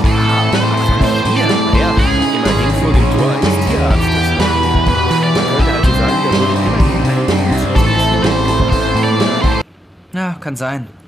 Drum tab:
HH |o-o-o-o-o-o-o-o-|o-o-o-o-o-o-o-o-|o-o-o-o-o-o-o-o-|o-o-o-o-o-o-o-o-|
SD |----o-------o---|----o-------o---|----o-------o---|----o-------o---|
BD |o------oo-----o-|o-------o-------|o------oo-----o-|o-------o-------|

HH |o-o-o-o-o-o-o-o-|
SD |----o-------o---|
BD |o------oo-----o-|